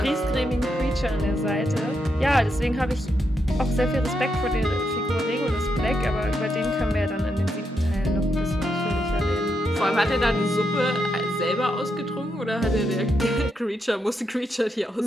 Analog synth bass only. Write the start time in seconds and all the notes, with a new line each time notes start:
0.23 G#1
0.52 F#1
0.80 G#1
0.91 F#1
1.09 G1
1.20 G#1
1.49 G#2
1.66 G#2
1.95 D#2
2.06 D#2
2.34 G#2
2.51 G#1
2.80 A#1
3.09 C2
3.20 G#1
3.37 F1
3.48 F#1
3.94 A#1
4.34 F#1
4.52 F#1
4.63 F#2
4.92 F#2
5.09 F#2
5.48 D#2
5.66 F1
5.77 F#1
6.23 A#1
6.63 F#1
6.80 F#1
6.91 F#2
7.20 F#2
7.38 F#2
7.77 D#2
7.95 E1
8.05 F1
8.51 G#1
8.91 F1
9.09 F1
9.20 F2
9.48 F2
9.66 F2
10.05 C2
10.23 E1
12.63 A#1
13.09 C#2
13.20 C#2
13.38 C#2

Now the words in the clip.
griesgrämigen Creature an der Seite. Ja, deswegen habe ich auch sehr viel Respekt vor der Figur Regulus Black, aber über den können wir ja dann in den siebten Teilen noch ein bisschen ausführlicher reden. Vor allem hat er da die Suppe selber ausgetrunken oder hat er der Creature, musste Creature die ausgetrunken?